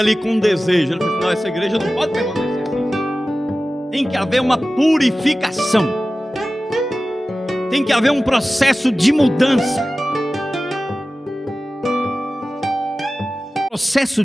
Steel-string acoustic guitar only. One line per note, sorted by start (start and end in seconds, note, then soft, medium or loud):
0.05 0.57 D2 medium
0.05 2.31 F#4 medium
0.42 2.33 F#3 medium
0.62 1.15 D2 medium
1.00 2.34 A3 medium
1.18 1.71 D2 medium
1.76 2.11 E2 medium
2.12 2.33 F#2 medium
2.35 2.87 G2 medium
2.35 6.91 D3 medium
2.35 2.71 B3 medium
2.35 3.27 D4 medium
2.35 4.61 G4 medium
2.72 4.60 B3 medium
2.92 3.44 G2 medium
3.27 5.56 D4 medium
3.48 4.01 G2 medium
4.05 4.40 F#2 medium
4.41 4.61 E2 medium
4.62 5.15 D2 medium
4.62 6.69 F#4 medium
4.99 7.27 F#3 medium
5.19 5.72 D2 medium
5.56 7.84 A3 medium
5.75 6.29 D2 medium
6.33 6.86 D2 medium
6.70 6.88 F#4 medium
6.91 7.43 D2 medium
6.91 8.97 F#4 medium
7.28 9.20 F#3 medium
7.48 8.01 D2 medium
7.86 9.20 A3 soft
8.05 8.58 D2 medium
8.62 9.15 D2 medium
8.98 9.16 F#4 medium
9.19 9.72 G2 medium
9.19 13.69 D3 medium
9.19 9.56 B3 medium
9.19 10.12 D4 medium
9.19 11.25 G4 medium
9.56 11.45 B3 medium
9.75 10.29 G2 medium
10.12 12.42 D4 medium
10.33 10.86 G2 medium
10.89 11.42 G2 medium
11.26 11.45 G4 medium
11.47 12.00 G2 medium
11.47 13.54 G4 medium
11.83 13.69 B3 medium
12.04 12.57 G2 medium
12.42 13.69 D4 medium
12.62 13.15 G2 medium
13.19 13.69 G2 medium
13.55 13.69 G4 medium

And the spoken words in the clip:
ali com um desejo. Ele fala assim: não, essa igreja não pode permanecer assim. Tem que haver uma purificação. Tem que haver um processo de mudança. Processo